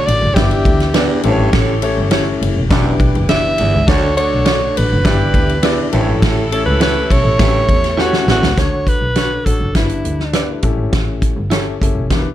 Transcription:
Already playing: D3 A3 D4 F#4 A4 C#5 D5
0.06 A1 D5, ride
0.22 F#1
0.35 G1 G2 E3 B3 D4 E4 G4 B4 D5 E5, kick, snare, ride
0.51 ride
0.65 D2, kick, ride
0.80 snare, ride
0.94 E2 D4 E4 G4 B4 D5, snare, ride
1.23 A1 G2 A2 A3 C#4 E4 G4 A4 C5 C#5, ride
1.31 C#5
1.39 G#1
1.52 A1 A2, kick, snare, ride
1.82 C#4 E4 G4 A4 C#5, ride
1.97 G1
2.11 C#4 E4 G4 A4 C#5, snare, ride
2.42 F#1, ride
2.56 E1
2.70 E1 F#2 E3 B3 D4 E4 G4 B4 D5, kick, snare, ride
3.00 B1, kick, ride
3.15 F#1, ride
3.29 D4 E4 G4 B4 D5 E5, snare, ride
3.58 G1 E2, ride
3.74 C#2
3.87 D2 D3 A3 D4 F#4 A4 C#5 D5, kick, snare, ride
4.16 D4 F#4 A4 C#5 D5, ride
4.33 B1
4.45 D4 E4 F#4 A4 C#5 D5, snare, ride
4.52 F#4
4.77 A1 B4, ride
4.92 F#1
5.04 G1 G2 E3 B3 D4 E4 G4 B4 D5, kick, snare, ride
5.34 D2, kick, ride
5.49 ride
5.63 E2 D4 E4 G4 B4 D5, snare, ride
5.92 A1 G2 A2 A3 C#4 E4 G4 A4 C5, ride
6.00 C#5
6.08 G#1
6.22 A1 A2, kick, snare, ride
6.51 C#4 E4 G4 A4 C#5, ride
6.66 C#2 B4
6.80 C#4 E4 G4 A4 B4 C#5, snare, ride
7.10 B1 C#5, kick, ride
7.24 A1
7.39 G2 A2 C4 E4 G4 A4 E5, kick, snare, ride
7.46 C#4
7.69 E2, kick, ride
7.84 snare, ride
7.97 C#4 E4 F#4 G4 A4 B4 C#5, snare
8.05 C#5
8.13 snare
8.27 A1 E2 F#4, snare
8.42 C#2, snare
8.57 D2 D3 D4 F#4 A4 C#5, kick, snare, closed hi-hat
8.87 B4, kick, closed hi-hat
9.01 B1
9.15 D4 F#4 A4 C#5, snare, closed hi-hat
9.45 A1 D4 F#4 A4 C#5, kick, closed hi-hat
9.60 F#1
9.75 G1 G2 D4 E4 G4 B4, kick, snare, closed hi-hat
9.89 closed hi-hat
10.05 D2, closed hi-hat
10.20 snare
10.33 D4 E4 G4 B4 D5, snare, closed hi-hat
10.62 A1 A2 C#4 E4 G4 A4, kick, closed hi-hat
10.77 G#1
10.93 A1, kick, snare, closed hi-hat
11.22 kick, closed hi-hat
11.37 G1
11.50 C#4 E4 G4 A4 C#5, snare, closed hi-hat
11.82 F#1 C#4 E4 G4 A4, kick, closed hi-hat
11.95 E1
12.10 E2 E3 D4 E4 G4 A#4, kick, snare, closed hi-hat
12.18 B4

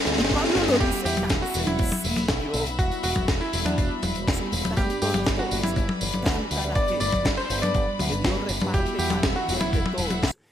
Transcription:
Already playing: G2 G3 B3 D4 G4 B4 D5 B5
0.05 D2, snare, closed hi-hat
0.12 snare
0.18 G1, snare, closed hi-hat
0.25 snare
0.30 G1, kick, snare, closed hi-hat
0.36 snare
0.44 snare
0.50 snare
0.55 G1, snare, closed hi-hat
0.62 snare
0.68 G2, snare, closed hi-hat
0.74 snare
0.80 E1 G3 B3 E4 F#4 G4 E5 F#5 B5, kick, closed hi-hat, tambourine, crash
0.92 closed hi-hat, tambourine
1.05 E2 G4, open hi-hat, tambourine
1.17 E1, closed hi-hat, high tom, tambourine
1.29 E1, kick, snare, closed hi-hat, tambourine
1.42 F#4, tambourine
1.54 E1 G3 B3 E4 F#4, open hi-hat, tambourine
1.67 E1 E4, closed hi-hat, high tom, tambourine
1.79 E1, kick, closed hi-hat, tambourine
1.92 high tom
2.04 E1, open hi-hat, tambourine
2.16 E1, closed hi-hat, high tom, tambourine
2.28 B1, kick, snare, closed hi-hat, tambourine
2.54 B1, open hi-hat, tambourine
2.66 B1, closed hi-hat, tambourine
2.79 E1 G3 B3 E4 F#4, kick, closed hi-hat, tambourine
2.91 closed hi-hat, tambourine
3.03 E1 F#4, open hi-hat, tambourine
3.16 E1, kick, closed hi-hat, high tom, tambourine
3.28 E1, kick, snare, closed hi-hat, tambourine
3.41 E4, tambourine
3.53 E1 G3 B3 E4 F#4, open hi-hat, tambourine
3.65 E2 D4, closed hi-hat, high tom, tambourine
3.78 E1, kick, closed hi-hat, tambourine
4.02 E1, open hi-hat, high tom, tambourine
4.15 E1, closed hi-hat, tambourine
4.28 E1, kick, snare, closed hi-hat, tambourine
4.52 E1, open hi-hat, tambourine
4.65 E1, closed hi-hat, high tom, tambourine
4.77 G1 G2 G3 B3 D4 G4 B4 D5, kick, closed hi-hat, tambourine
4.90 closed hi-hat, tambourine
5.02 G2 G4, open hi-hat, tambourine
5.14 G1, closed hi-hat, high tom, tambourine
5.27 G1, kick, snare, closed hi-hat, tambourine
5.39 F#4, tambourine
5.51 G1 G2 G3 B3 D4 G4, open hi-hat, tambourine
5.63 G1 E4, closed hi-hat, high tom
5.76 G1, kick, closed hi-hat, tambourine
5.89 high tom
6.01 G1, open hi-hat, tambourine
6.13 G1, closed hi-hat, high tom, tambourine
6.25 D2, kick, snare, closed hi-hat, tambourine
6.51 D2, open hi-hat, tambourine
6.62 D2, closed hi-hat, tambourine
6.75 G1 G2 G3 B3 D4 G4 D5, kick, closed hi-hat, tambourine
6.88 closed hi-hat, tambourine
7.00 G1 D5, open hi-hat, tambourine
7.12 G1, kick, closed hi-hat, high tom
7.25 G1, kick, snare, closed hi-hat, tambourine
7.37 C5, tambourine
7.50 G1 G2 G3 B3 D4 G4, open hi-hat, tambourine
7.62 G2 D5, closed hi-hat, high tom, tambourine
7.74 G1, kick, closed hi-hat, tambourine
7.99 D2, open hi-hat, high tom, tambourine
8.12 G1, closed hi-hat, tambourine
8.24 G1, kick, snare, closed hi-hat, tambourine
8.49 G1, open hi-hat, tambourine
8.60 G2, closed hi-hat, high tom, tambourine
8.74 E1 G3 B3 E4 F#4 G4 E5 F#5, kick, closed hi-hat, tambourine
8.86 closed hi-hat, tambourine
8.99 E2 G4, open hi-hat, tambourine
9.10 E1, closed hi-hat, high tom, tambourine
9.23 E1, kick, snare, closed hi-hat, tambourine
9.36 F#4, tambourine
9.48 E1 G3 B3 E4 F#4, open hi-hat, tambourine
9.60 E1 E4, closed hi-hat, high tom
9.73 E1, kick, closed hi-hat, tambourine
9.86 high tom
9.98 E1, open hi-hat, tambourine
10.10 E1, closed hi-hat, high tom, tambourine
10.23 B1, kick, snare, closed hi-hat, tambourine

